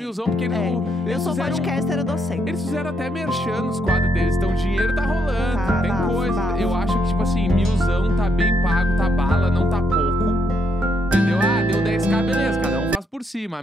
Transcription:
0.25 nylon-string guitar F2 F3 A3 C4 F4
0.56 nylon-string guitar A3
0.86 nylon-string guitar F3 C4
1.17 nylon-string guitar F4
1.46 nylon-string guitar C3 C4
1.77 nylon-string guitar A3
2.06 nylon-string guitar F2
2.37 nylon-string guitar A3
2.67 nylon-string guitar F3 C4
2.98 nylon-string guitar F4
3.27 nylon-string guitar C3 C4, celesta C6
3.57 nylon-string guitar A3
3.86 upright bass F1, nylon-string guitar F2 A3, celesta A6
4.19 nylon-string guitar F4
4.48 nylon-string guitar F3
4.78 nylon-string guitar A3, celesta G6
5.08 nylon-string guitar F3
5.39 nylon-string guitar C4
5.67 upright bass F1, nylon-string guitar F2 A3, celesta F6
5.99 nylon-string guitar F4
6.28 nylon-string guitar F3, celesta D6
6.60 nylon-string guitar A3
6.89 nylon-string guitar F3, celesta C6
7.20 nylon-string guitar C4
7.49 upright bass F1, nylon-string guitar F2 G3
7.65 nylon-string guitar A3
7.80 nylon-string guitar F4, celesta F6
8.09 nylon-string guitar F3
8.40 nylon-string guitar A3, celesta A6
8.69 nylon-string guitar F3, celesta G6
9.00 nylon-string guitar C4
9.29 upright bass F1, nylon-string guitar F2 A3, celesta F6
9.60 nylon-string guitar F4
9.90 nylon-string guitar F3, celesta E6
10.20 nylon-string guitar A3
10.50 nylon-string guitar F3
10.82 nylon-string guitar C4, celesta F6
11.11 upright bass A1, nylon-string guitar A2 G3, steel-string acoustic guitar G3 E4, celesta G6
11.41 steel-string acoustic guitar C4, nylon-string guitar G4, celesta A6
11.72 nylon-string guitar E3, steel-string acoustic guitar G3
12.02 nylon-string guitar G3, steel-string acoustic guitar E4
12.32 nylon-string guitar E3, steel-string acoustic guitar C4, celesta G6
12.63 nylon-string guitar C4, steel-string acoustic guitar E4

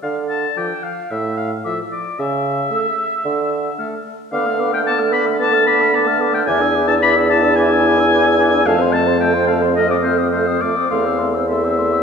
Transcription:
0.03 bassoon D3, oboe F5
0.29 oboe A5
0.56 french horn F3, clarinet A4, oboe G5, flute D6
0.83 oboe F5
1.10 bassoon A2, oboe E5
1.37 oboe F5
1.64 french horn F3, clarinet A4, oboe E5, flute D6
1.92 oboe D5
2.19 bassoon C#3, oboe E5
2.71 french horn A3, clarinet A4, flute E6
3.25 bassoon D3
3.78 french horn A3, clarinet A4, flute F6
4.32 bassoon D3, french horn B3, clarinet B4, oboe F5, flute D6
4.46 french horn A3, clarinet A4, flute F6
4.59 french horn B3, clarinet B4, flute D6
4.73 french horn A3, clarinet A4, oboe G5, flute F6
4.86 french horn B3, clarinet B4, oboe A5, flute D6
4.99 french horn A3, clarinet A4, flute F6
5.12 french horn B3, clarinet B4, oboe B5, flute D6
5.25 french horn A3, clarinet A4, flute F6
5.39 french horn B3, clarinet B4, oboe A5, flute D6
5.53 french horn A3, clarinet A4, flute F6
5.66 french horn B3, clarinet B4, oboe B5, flute D6
5.79 french horn A3, clarinet A4, flute F6
5.93 french horn B3, clarinet B4, oboe A5, flute D6
6.06 french horn A3, clarinet A4, flute F6
6.19 french horn B3, clarinet B4, flute D6
6.33 french horn A3, clarinet A4, oboe G5, flute F6
6.46 bassoon E2, french horn E4, clarinet B4, oboe G#5, flute D6
6.61 french horn D4, clarinet G#4, flute E6
6.75 french horn E4, clarinet B4, flute D6
6.88 french horn D4, clarinet G#4, oboe A5, flute E6
7.02 french horn E4, clarinet B4, oboe B5, flute D6
7.16 french horn D4, clarinet G#4, flute E6
7.29 french horn E4, clarinet B4, oboe A5, flute D6
7.42 french horn D4, clarinet G#4, flute E6
7.55 french horn E4, clarinet B4, oboe G#5, flute D6
7.69 french horn D4, clarinet G#4, flute E6
7.83 french horn E4, clarinet B4
7.87 flute D6
7.96 french horn D4, clarinet G#4, flute E6
8.10 french horn E4, clarinet B4
8.14 flute D6
8.23 french horn D4, clarinet G#4
8.27 flute E6
8.37 french horn E4, clarinet B4, flute D6
8.51 french horn D4, clarinet G#4, flute E6
8.65 bassoon F2, french horn A3, clarinet A4, oboe F5, flute A5
8.79 french horn C4, clarinet C5, flute C6
8.93 french horn A3, clarinet A4, oboe A5, flute A5
9.07 french horn C4, clarinet C5, flute C6
9.20 french horn A3, clarinet A4, oboe G5, flute A5
9.34 french horn C4, clarinet C5, flute C6
9.47 french horn A3, clarinet A4, oboe F5, flute A5
9.62 french horn C4, clarinet C5, flute C6
9.76 french horn A3, clarinet A4, oboe D#5, flute F6
9.89 french horn C4, clarinet C5, oboe D5, flute D#6
10.03 french horn A3, clarinet A4, oboe C5, flute F6
10.18 french horn C4, clarinet C5, flute D#6
10.32 french horn A3, clarinet A4, oboe C5, flute F6
10.47 french horn C4, clarinet C5, flute D#6
10.61 french horn A3, clarinet A4, oboe D5, flute F6
10.77 french horn C4, clarinet C5, flute D#6
10.89 bassoon E2, french horn A3, clarinet A4, oboe F5, flute C6
11.05 french horn C4, clarinet C5, flute E6
11.19 french horn A3, clarinet A4, flute C6
11.34 french horn C4, clarinet C5, flute E6
11.48 french horn A3, clarinet A4, oboe E5, flute C6
11.64 french horn C4, clarinet C5, flute E6
11.78 french horn A3, clarinet A4, flute C6
11.93 french horn C4, clarinet C5, flute E6

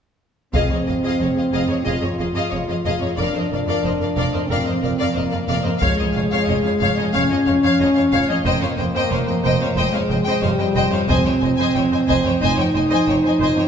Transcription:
0.53 double bass section F1, cello section F2, french horn section C4, viola section G#4, violin section D#5 F5, taiko
0.70 cello section F2, viola section G#4, violin section C#5 D#5
0.86 double bass section F1, cello section F2, viola section G#4, violin section D#5 F5
1.03 cello section F2, viola section G#4, violin section D#5
1.07 violin section F5
1.20 double bass section F1, cello section F2, viola section G#4, violin section C#5 D#5
1.35 cello section F2, viola section G#4, violin section D#5 F5
1.52 double bass section F1, cello section F2, viola section G#4, violin section D#5 F5
1.68 cello section F2, viola section G#4, violin section C#5 D#5
1.84 double bass section F1, cello section F2, french horn section F4, viola section G#4, violin section D#5 F5
2.01 cello section F2, viola section G#4, violin section C#5 D#5
2.18 double bass section F1, cello section F2, viola section G#4, violin section D#5 F5
2.34 cello section F2, viola section G#4, violin section D#5 F5
2.51 double bass section F1, cello section F2, viola section G#4, violin section C#5 D#5
2.67 cello section F2, viola section G#4, violin section D#5 F5
2.85 double bass section F1, cello section F2, viola section G#4, violin section D#5 F5
3.01 cello section F2, viola section G#4, violin section C#5
3.05 violin section D#5
3.17 double bass section F1, cello section F2, french horn section D4, viola section A#4, violin section D5
3.22 violin section F5
3.35 cello section F2, viola section A#4, violin section C5
3.39 violin section D#5
3.51 double bass section F1, cello section F2, viola section A#4, violin section D5 F5
3.67 cello section F2, viola section A#4, violin section D5 F5
3.83 double bass section F1, cello section F2, viola section A#4, violin section C5 D#5
4.00 cello section F2, viola section A#4, violin section D5 F5
4.16 double bass section F1, cello section F2, viola section A#4, violin section D5 F5
4.33 cello section F2, viola section A#4, violin section C5 D#5
4.47 double bass section F1, cello section F2, french horn section C4, viola section A#4
4.51 violin section D5 F5
4.66 cello section F2, viola section A#4, violin section C5 D#5
4.82 double bass section F1, cello section F2, viola section A#4, violin section D5 F5
4.99 cello section F2, viola section A#4, violin section D5 F5
5.13 double bass section F1, cello section F2, french horn section A#3, viola section A#4, violin section C5 D#5
5.31 cello section F2, viola section A#4, violin section D5 F5
5.48 double bass section F1, cello section F2, viola section A#4, violin section D5 F5
5.63 cello section F2, viola section A#4, violin section C5 D#5
5.78 french horn section G#3, viola section C#5, violin section F5, taiko
5.83 double bass section F1, cello section F2
5.97 cello section F2, viola section C#5, violin section D#5
6.12 double bass section F1, cello section F2, violin section F5
6.17 viola section C#5
6.30 cello section F2, viola section C#5, violin section F5
6.44 violin section D#5
6.48 double bass section F1, cello section F2, viola section C#5, violin section D#5
6.63 cello section F2, viola section C#5, violin section F5
6.79 double bass section F1, cello section F2, viola section C#5, violin section F5
6.96 cello section F2, viola section C#5, violin section D#5
7.12 double bass section F1, cello section F2, french horn section C#4, viola section C#5, violin section F5
7.29 cello section F2, viola section C#5, violin section D#5
7.46 double bass section F1, cello section F2, viola section C#5, violin section F5
7.63 cello section F2, viola section C#5, violin section F5
7.80 double bass section F1, cello section F2, viola section C#5, violin section D#5
7.84 violin section D#5
7.94 cello section F2, violin section F5
7.98 viola section C#5, violin section F5
8.11 double bass section F1, cello section F2, viola section C#5, violin section F5
8.28 cello section F2, viola section C#5, violin section D#5
8.45 double bass section F1, cello section F2, french horn section A#3, viola section C5, violin section D#5 G5
8.60 cello section F2, viola section C5, violin section C#5 F5
8.77 double bass section F1, cello section F2, viola section C5, violin section D#5 G5
8.94 cello section F2, viola section C5, violin section D#5 G5
9.10 double bass section F1, cello section F2, viola section C5, violin section C#5 F5
9.25 cello section F2, viola section C5, violin section G5
9.29 violin section D#5
9.43 double bass section F1, cello section F2, viola section C5, violin section D#5 G5
9.60 cello section F2, viola section C5, violin section C#5 F5
9.76 double bass section F1, cello section F2, french horn section G#3, viola section C5, violin section D#5 G5
9.93 cello section F2, viola section C5, violin section C#5 F5
10.10 double bass section F1, cello section F2, viola section C5, violin section D#5 G5
10.25 cello section F2, viola section C5, violin section D#5 G5
10.42 double bass section F1, cello section F2, french horn section G3, viola section C5, violin section C#5 F5
10.59 cello section F2, viola section C5, violin section D#5 G5
10.75 double bass section F1, cello section F2, viola section C5, violin section D#5 G5
10.91 cello section F2, viola section C5, violin section C#5 F5
11.08 double bass section F1, cello section F2, french horn section C4, viola section C5, violin section D#5 G#5, taiko
11.25 cello section F2, viola section C5, violin section C#5 G5
11.41 double bass section F1, cello section F2, viola section C5, violin section D#5 G#5
11.56 cello section F2, viola section C5, violin section D#5 G#5
11.75 double bass section F1, cello section F2, viola section C5, violin section C#5 G5
11.92 cello section F2, viola section C5, violin section D#5 G#5
12.08 double bass section F1, cello section F2, viola section C5, violin section D#5 G#5, taiko
12.25 cello section F2, viola section C5, violin section C#5 G5
12.40 double bass section F1, cello section F2, french horn section D#4, viola section C5, violin section D#5 G#5
12.56 cello section F2, viola section C5, violin section C#5 G5
12.73 double bass section F1, cello section F2, viola section C5, violin section D#5 G#5
12.90 cello section F2, viola section C5, violin section D#5 G#5
13.07 double bass section F1, cello section F2, viola section C5, violin section C#5 G5
13.23 cello section F2, viola section C5, violin section D#5 G#5
13.39 double bass section F1, cello section F2, viola section C5, violin section D#5 G#5
13.55 cello section F2, viola section C5, violin section C#5 G5

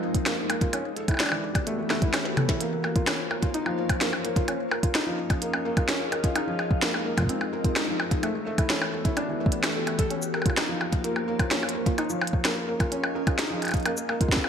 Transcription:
Already playing: felt piano F3 A#3 C4 D#4 F4 A#4, ambient pad G#3 D#4 A#4 C5
0.15 kick, closed hi-hat
0.26 felt piano A#3, snare, closed hi-hat, percussion blips
0.38 felt piano A#3
0.50 felt piano A#3, closed hi-hat, percussion blips
0.61 felt piano F4, kick, closed hi-hat
0.73 ambient pad E3, felt piano C#4, closed hi-hat, percussion blips
0.89 ambient pad F#4
0.96 ambient pad B3, felt piano A4, closed hi-hat
1.08 felt piano E4, kick, closed hi-hat, percussion blips
1.11 ambient pad G4, percussion blips
1.14 percussion blips
1.17 snare, closed hi-hat, percussion blips
1.20 felt piano D4, percussion blips
1.23 percussion blips
1.26 percussion blips
1.29 percussion blips
1.32 felt piano E3, percussion blips
1.55 kick, closed hi-hat, percussion blips
1.67 felt piano A3, closed hi-hat
1.79 felt piano A3
1.90 felt piano A3, snare, closed hi-hat, percussion blips
2.02 felt piano E4, kick, closed hi-hat
2.14 felt piano C#4, snare, closed hi-hat, percussion blips
2.25 snare
2.37 felt piano A4, closed hi-hat, mid tom, percussion blips
2.49 felt piano E4, kick, snare, closed hi-hat
2.60 ambient pad A#3, felt piano A#3, closed hi-hat
2.72 felt piano A#3
2.84 felt piano A#3, ambient pad F4 C5, percussion blips
2.96 felt piano F4, kick, closed hi-hat
3.07 felt piano C#4, snare, closed hi-hat, percussion blips
3.14 ambient pad C#5
3.31 felt piano A#4, percussion blips
3.43 felt piano F4, kick, closed hi-hat
3.54 felt piano D#4, closed hi-hat
3.66 felt piano F3, percussion blips
3.89 kick, closed hi-hat, percussion blips
4.01 felt piano A#3, snare, closed hi-hat
4.13 felt piano A#3, percussion blips
4.25 felt piano A#3, closed hi-hat
4.36 felt piano F4, kick, closed hi-hat
4.48 ambient pad C#4, felt piano C#4, closed hi-hat, percussion blips
4.53 ambient pad G#4 D#5
4.71 felt piano A#4, percussion blips
4.83 felt piano F4, kick, closed hi-hat
4.95 felt piano D#4, snare, closed hi-hat, percussion blips
5.07 felt piano F3
5.15 ambient pad F5
5.30 kick, closed hi-hat, percussion blips
5.42 felt piano A#3, closed hi-hat
5.54 felt piano A#3, percussion blips
5.65 felt piano A#3
5.77 felt piano F4, kick, closed hi-hat, percussion blips
5.89 felt piano C#4, snare, closed hi-hat
6.12 felt piano A#4, closed hi-hat, percussion blips
6.24 felt piano F4, kick, closed hi-hat
6.36 ambient pad G#3, felt piano D#4, closed hi-hat, percussion blips
6.43 ambient pad D#4
6.47 felt piano F3
6.59 percussion blips
6.71 kick
6.82 felt piano A#3, snare, closed hi-hat
6.92 felt piano A#3, ambient pad A#4, percussion blips
7.06 felt piano A#3, ambient pad C5
7.18 felt piano F4, kick, closed hi-hat, percussion blips
7.20 kick
7.22 kick
7.25 kick
7.27 felt piano C4, kick, closed hi-hat
7.41 percussion blips
7.53 felt piano A#4
7.64 felt piano F4, kick, closed hi-hat
7.76 felt piano D#4, snare, closed hi-hat, percussion blips
7.88 felt piano F3
8.00 percussion blips
8.11 kick, closed hi-hat
8.23 ambient pad E3, felt piano A3, closed hi-hat, percussion blips
8.29 ambient pad B3
8.35 felt piano A3
8.47 felt piano A3
8.52 ambient pad F#4
8.58 felt piano E4, kick, closed hi-hat, percussion blips
8.70 felt piano C#4, ambient pad G4, snare, closed hi-hat
8.82 percussion blips
8.93 felt piano A4
9.05 felt piano E4, kick, closed hi-hat
9.17 felt piano D4, closed hi-hat, percussion blips
9.29 felt piano E3
9.40 felt piano A3
9.46 kick
9.52 closed hi-hat
9.64 felt piano A3, snare, closed hi-hat, percussion blips
9.75 felt piano A4
9.87 felt piano A3, closed hi-hat, percussion blips
9.99 felt piano A4, kick, closed hi-hat
10.10 ambient pad A#3, felt piano C#4, closed hi-hat
10.21 ambient pad F4, cabasa
10.34 felt piano A#4, percussion blips
10.42 felt piano F4, kick, closed hi-hat, percussion blips
10.50 ambient pad C5, percussion blips
10.57 felt piano D#4, snare, closed hi-hat, percussion blips
10.69 felt piano F3
10.81 percussion blips
10.93 ambient pad C#5, kick, closed hi-hat
11.04 felt piano A#3, closed hi-hat
11.16 felt piano A#3, percussion blips
11.28 felt piano A#3
11.39 felt piano F4, kick, closed hi-hat, percussion blips
11.51 felt piano C#4, snare, closed hi-hat
11.63 percussion blips
11.69 closed hi-hat
11.75 felt piano A#4
11.86 felt piano F4, kick, closed hi-hat
11.98 ambient pad C#4, felt piano D#4, closed hi-hat, percussion blips
12.10 felt piano F3, cabasa
12.18 ambient pad G#4, percussion blips
12.27 closed hi-hat
12.33 kick
12.41 ambient pad D#5
12.45 felt piano A#3, snare, closed hi-hat, percussion blips
12.57 felt piano A#3, ambient pad F5
12.68 felt piano A#3
12.80 felt piano F4, kick, closed hi-hat, percussion blips
12.92 felt piano C#4, closed hi-hat
13.04 percussion blips
13.15 felt piano A#4
13.27 felt piano F4, kick, closed hi-hat, percussion blips
13.39 felt piano D#4, snare, closed hi-hat
13.50 felt piano F3
13.62 closed hi-hat, percussion blips
13.64 closed hi-hat, percussion blips
13.67 closed hi-hat, percussion blips
13.69 closed hi-hat, percussion blips
13.72 kick, closed hi-hat, percussion blips
13.77 closed hi-hat
13.80 closed hi-hat
13.83 closed hi-hat
13.86 ambient pad G#3, felt piano A#3, closed hi-hat, percussion blips
13.95 felt piano A#3, ambient pad D#4, cabasa
14.09 felt piano A#3, percussion blips
14.14 ambient pad A#4
14.21 felt piano F4, kick, closed hi-hat
14.29 felt piano C4, ambient pad C5, kick, snare, closed hi-hat
14.36 kick
14.44 percussion blips

